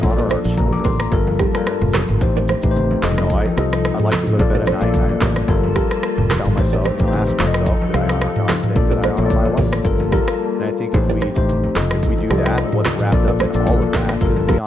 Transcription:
0.02 A#1 A#3 D4 F4 A4 C#5, kick, shaker
0.11 D5
0.17 A#4 D5, high conga
0.30 A4 C5, cross-stick, high conga, shaker
0.44 A#1, shaker
0.57 A#5, kick, low conga, shaker
0.72 D6, high conga
0.84 A1 G4 A#4 C6, kick, open hi-hat, low conga, shaker
1.00 A#5, cross-stick, shaker
1.11 G1 G3 A#3 F4 A4 A#4 A5, kick, shaker
1.27 high conga
1.39 D#4 G4, kick, cross-stick, high conga, shaker
1.53 G3 F4 A4 A#4, cross-stick, shaker
1.67 cross-stick, shaker
1.81 F1, mid tom
1.93 G4 A#4, cross-stick, clap, open hi-hat, high conga, low conga, shaker
2.08 G1, mid tom, shaker
2.20 A1 A3 C4 D#4 G4 C5, kick, shaker
2.35 A#4 D5, high conga
2.48 A4 C5, cross-stick, high conga, shaker
2.62 A1 A3 D#4 G4 B4, kick, shaker
2.71 C5
2.76 low conga, shaker
2.91 high conga
3.02 F1 F3 D#4 F4 A4 D#5, clap, open hi-hat, low conga, shaker
3.18 cross-stick, shaker
3.30 kick, shaker
3.45 high conga
3.56 C2 F3 D#4 F4 G4 A4 D#5, cross-stick, high conga, shaker
3.73 cross-stick, shaker
3.85 cross-stick, shaker
4.00 mid tom
4.11 F4 A4, cross-stick, clap, open hi-hat, high conga, low conga, shaker
4.27 mid tom, shaker
4.38 A#1 A#3 D4 F4 A4 D5, kick, shaker
4.54 A#4 D5, high conga
4.66 A4 C5, cross-stick, high conga, shaker
4.80 A#1 A#3 F4 A4 D5, shaker
4.94 kick, low conga, shaker
5.09 high conga
5.21 A1 G4 A#4, kick, clap, open hi-hat, low conga, shaker
5.36 cross-stick, shaker
5.47 G1 G3 A#3 F4 A4 A#4 A5, kick, shaker
5.64 high conga
5.75 G3 D#4 F4 G4 A4 A#4, kick, cross-stick, high conga, shaker
5.91 cross-stick, shaker
6.03 cross-stick, shaker
6.18 F1, mid tom
6.30 G4 A#4, cross-stick, clap, open hi-hat, high conga, low conga, shaker
6.45 G1, mid tom, shaker
6.56 A1 A3 C4 D#4 G4 C5, kick, shaker
6.72 A#4 D5, high conga
6.84 A4 C5, cross-stick, high conga, shaker
6.99 A1 A3 D#4 G4 B4, kick, shaker
7.08 C5
7.12 low conga, shaker
7.27 high conga
7.38 F1 F3 D#4 F4 A4 D5, clap, open hi-hat, low conga, shaker
7.47 D#5
7.54 cross-stick, shaker
7.66 kick, shaker
7.82 high conga
7.93 C2 F3 D#4 F4 G4 F5, cross-stick, high conga, shaker
8.01 A4
8.09 cross-stick, shaker
8.21 cross-stick, shaker
8.36 mid tom
8.48 F4 A4, cross-stick, clap, open hi-hat, high conga, low conga, shaker
8.63 mid tom, shaker
8.74 A#1 A#3 D4 F4 A4 D5, kick, shaker
8.90 A#4 D5, high conga
9.02 A4 C5, cross-stick, high conga, shaker
9.17 A#1 A#3 F4 A4 C#5, shaker
9.26 D5
9.30 kick, low conga, shaker
9.45 high conga
9.57 A1 G4 A#4, kick, open hi-hat, low conga, shaker
9.73 cross-stick, shaker
9.83 G1 G3 A#3 F4 A4 A#4 A5, kick, shaker
10.00 high conga
10.11 G3 D#4 F4 G4 A4 A#4, kick, cross-stick, high conga, shaker
10.28 cross-stick, shaker
10.93 A1 A3 C4 D#4 G4 C5, kick, shaker
11.08 A#4 D5, high conga
11.21 A4 C5, cross-stick, high conga, shaker
11.35 A1 A3 D#4 G4 C5, kick, shaker
11.49 low conga, shaker
11.64 high conga
11.75 F1 F3 D#4 F4 A4 D#5, clap, open hi-hat, low conga, shaker
11.91 cross-stick, shaker
12.03 kick, shaker
12.18 high conga
12.29 C2 F3 D#4 F4 G4 A4 D5, cross-stick, high conga, shaker
12.38 D#5
12.46 cross-stick, shaker
12.58 cross-stick, shaker
12.72 mid tom
12.84 F4 A4, cross-stick, clap, open hi-hat, high conga, low conga, shaker
13.00 mid tom, shaker
13.11 A#1 A#3 D4 F4 A4 D5, kick, shaker
13.27 A#4 D5, high conga
13.39 A4 C5, cross-stick, high conga, shaker
13.53 A#1 A#3 F4 A4 D5, shaker
13.67 kick, low conga, shaker
13.82 high conga
13.94 A1 G4 A#4, kick, clap, open hi-hat, low conga, shaker
14.09 cross-stick, shaker
14.20 G1 G3 A#3 F4 A4 A#4 A5, kick, shaker
14.36 high conga
14.47 G3 D#4 F4 G4 A4 A#4, kick, cross-stick, high conga, shaker

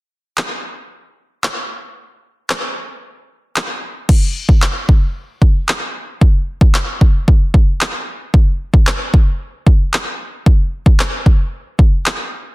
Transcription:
0.37 clap
1.44 clap
2.50 clap
3.56 clap
4.09 kick, crash
4.49 kick
4.62 clap
4.89 kick
5.42 kick
5.68 clap
6.21 kick
6.61 kick
6.74 clap
7.01 kick
7.28 kick
7.54 kick
7.81 clap
8.34 kick
8.74 kick
8.87 clap
9.14 kick
9.67 kick
9.93 clap
10.46 kick
10.86 kick
10.99 clap
11.26 kick
11.79 kick
12.06 clap

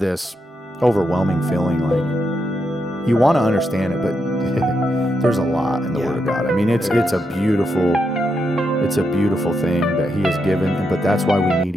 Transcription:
0.03 D3 G3 B3 D4 E4 G4 B4 E5
0.25 E5
1.29 F#5
1.49 E5
1.91 B4
3.16 D5
3.37 C3 C4 E4 B4
3.58 E5
4.62 F#5
4.82 E5
5.24 D5
6.28 C5
6.49 B4
6.70 D3 A3 C4 D4 F4 A4 C5 F5
6.91 F5
7.95 G5
8.16 F5
8.58 C5
9.82 D5
10.03 G3 B3 G4 B4 F#5
10.25 E5
11.29 F#5
11.50 E5

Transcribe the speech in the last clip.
this overwhelming feeling like Mm-hmm. you want to understand it, but there's a lot in the Yeah. word of God. I mean, it's There it's a beautiful, it's a beautiful thing that He has given, and but that's why we need